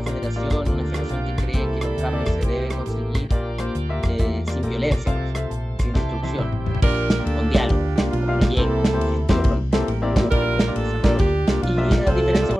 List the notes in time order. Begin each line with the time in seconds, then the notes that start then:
Already playing: A#1 A#2 F3 A#3 D4 G4
0.06 A#3 F4 G4 D5, cross-stick, closed hi-hat
0.22 A1, closed hi-hat
0.36 A#3 F4 G4 D5
0.50 G1, kick, cross-stick, closed hi-hat
0.65 D2 A#3 D4 F4 G4 A4, kick, closed hi-hat
0.94 A#3 F4 G4 A4, cross-stick, closed hi-hat
1.09 B1 A#3 F4 G4 F5, closed hi-hat
1.38 kick, cross-stick, closed hi-hat
1.53 C2 C3 E3 A#3 C4 E4 G4 A4 C5, kick, closed hi-hat
1.81 A#3 E4 G4 D5, cross-stick, closed hi-hat
1.97 D2, closed hi-hat
2.12 A#3 E4 G4 D5
2.26 E2, kick, cross-stick, closed hi-hat
2.41 C2 A#3 E4 G4 C5, kick, closed hi-hat
2.70 A#3 E4 G4 C5, cross-stick, closed hi-hat
2.86 A1 A#3 E4 G4 A4, closed hi-hat
3.15 kick, cross-stick, closed hi-hat
3.29 A#1 A#2 A#3 D4 F4 G4 D5, kick, closed hi-hat
3.58 A#3 F4 G4 C5, cross-stick, closed hi-hat
3.75 D2, closed hi-hat
3.89 A#3 F4 G4 E5
4.03 F2, kick, cross-stick, closed hi-hat
4.18 E2 A#3 F4 G4 E5, kick, closed hi-hat
4.46 A#3 F4 G4 A4 D5, cross-stick, closed hi-hat
4.63 B1 A#3 F4 G4 A4 A#4, closed hi-hat
4.90 A#4 D5, kick, cross-stick, closed hi-hat
5.05 C2 C3 F3 A3 C4 F4 A4 F5, kick, closed hi-hat
5.34 C4 F4 A4 E5, cross-stick, closed hi-hat
5.50 A#1 A4 C5 A5, closed hi-hat
5.78 A1 D5 F5 C6, kick, cross-stick, closed hi-hat
5.94 C2 C3 D3 G3 C4 E4 G4 A4 E5, kick, snare
5.99 E3
6.23 C4 E4 G4 A4 C5 E5, high tom
6.38 A1 C4 E4 G4 E5, mid tom
6.52 mid tom
6.66 floor tom
6.75 floor tom
6.82 A#1 A#2 A#3 D4 F4 G4 A#4 D5, kick, crash
7.10 snare, ride
7.19 A#3 D4 F4 G4 D5
7.24 D2 D4 F4 A4, ride
7.54 C2 A#3 D4 F4 G4 D5, kick, snare, ride
7.68 D2 D4 G4, kick, ride
7.95 C2 A#3 D4 F4 G4 D5, snare, ride
8.11 B1 D4 F4, ride
8.27 A#3 D4 F4 G4 F5
8.41 kick, snare, ride
8.55 C2 C3 A#3 C4 E4 G4 A4 C5, kick, ride
8.85 snare, ride
8.93 A#3 C4 E4 G4 C5
9.00 D2, ride
9.28 E2 A#3 C4 E4 G4 C5, kick, snare, ride
9.44 C2, kick, ride
9.72 A#3 C4 E4 G4 A4 C5, snare, ride
9.88 A1 G4 A#4, ride
10.02 A#3 C4 E4 G4 D5
10.16 E4 G4, kick, snare, ride
10.31 A#1 A#2 A#3 D4 F4 G4 A#4 D5, kick, ride
10.59 snare, ride
10.67 A#3 D4 F4 G4 D5
10.75 A1 A4, ride
11.03 A#1 A#3 D4 F4 G4 A4 D5, kick, snare, ride
11.19 D2 D4 G4, kick, ride
11.47 C2 A#3 D4 F4 G4 D5, snare, ride
11.62 B1 D4 F4, ride
11.77 A#3 D4 F4 G4 E5
11.91 kick, snare, ride
12.05 C2 C3 C4 F4 A4 C5, kick, ride
12.35 snare, ride
12.42 F4 A4 D5
12.49 A#1, ride